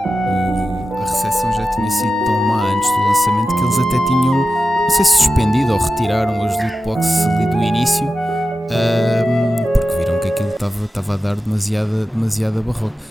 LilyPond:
<<
  \new Staff \with { instrumentName = "Flute" } { \time 4/4 \key e \mixolydian \tempo 4 = 69 fis''8 r8 a''4 ais''4 b''4 | c'''4 bes''4 a''4 f''4 | \tuplet 3/2 { fis''4 gis''8~ gis''8 fis''8 r8 } e''4 cis''4 | }
  \new Staff \with { instrumentName = "Grand piano" } { \time 4/4 \key e \mixolydian b,,16 b16 d'16 fis''16 b'16 d''16 b'16 fis''16 gis,16 b16 fis'16 gis''16 b'16 fis''16 b'16 gis''16 | f,16 aes16 f'16 g''16 aes'16 f''16 aes'16 g''16 d,16 a16 f'16 e''16 a'16 f''16 a'16 e''16 | e,16 gis16 fis'16 d''16 gis'16 d''16 gis'16 d''16 b,16 gis16 fis'16 d''16 gis'16 d''16 gis'16 d''16 | }
>>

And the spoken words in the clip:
o, a recepção já tinha sido tão má antes do lançamento que eles até tinham, não sei se suspendido ou retiraram as loot boxes ali do início. Um, porque viram que aquilo estava a dar demasiada, demasiada barro,